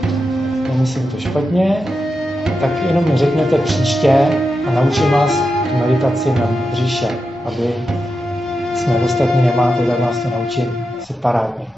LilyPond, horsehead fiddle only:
\new Staff \with { instrumentName = "Horsehead fiddle" } { \time 4/4 \tempo 4 = 91 c'2 r4 ees'8 ees'8 | f'4 f'4 ees'4. f'8 | aes'8 f'8 ees'4 f'4. r8 | f'1 | }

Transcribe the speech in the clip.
nemyslím to špatně, tak jenom mi řeknete příště a naučím vás tu meditaci na břiše, aby jsme ostatní nemáte, tak vás to naučím separátně.